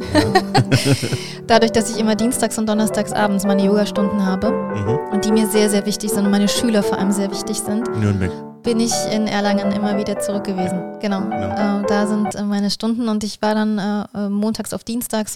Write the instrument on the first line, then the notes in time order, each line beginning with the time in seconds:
upright piano
Already playing: D1 D2 F#3 A3 D4 B4
0.17 A4
0.25 G1 G2 G4
0.66 G3 B3 D4
1.08 D1 D2
1.52 G#1 G#2 B4 D5
1.77 G4 B4
1.93 G1 G2
2.19 B4 E5
2.36 G3 B3 D4
2.70 B4 D5
2.76 D1 D2
2.90 C5 E5
3.11 F#5
3.19 G3 B3 D4 C5 E5
3.44 A4 D5
3.60 F#1 F#2
3.96 A4 C5
4.04 A3 C4 D4
4.27 G4 B4
4.45 G1 G2 A4 C5
4.69 G4 B4
4.85 G3 B3 D4 F#4 A4
5.12 D4 F#4
5.29 D1 D2 F#4 A4
5.54 F#4 B4
5.70 F#3 A3 D4
6.06 F#4 A4
6.11 A1 A2
6.25 G4 B4
6.47 C5
6.55 F#3 A3 D4 G4 B4
6.81 E4 A4
6.98 C#2 C#3
7.32 E4 G4
7.41 G3 A3 E4
7.65 D4 F#4
7.81 D1 D2
8.23 D3 A3 D4
8.65 D1 D2
8.91 D5 F#5
9.07 D3 C4 E4
9.42 B4 D5
9.50 G1 G2
9.63 C5 E5
9.83 F#5
9.91 D3 B3 D4 C5 E5
10.16 B4 D5
10.32 E1 E2
10.58 D5 F#5
10.75 E3 G#3 D4
11.10 C#5 E5
11.18 A1 A2
11.31 D5 F#5
11.51 G5
11.59 E3 G3 C#4 C#5 E5
11.83 A4 C5
11.99 D1 D2
12.25 D5 F#5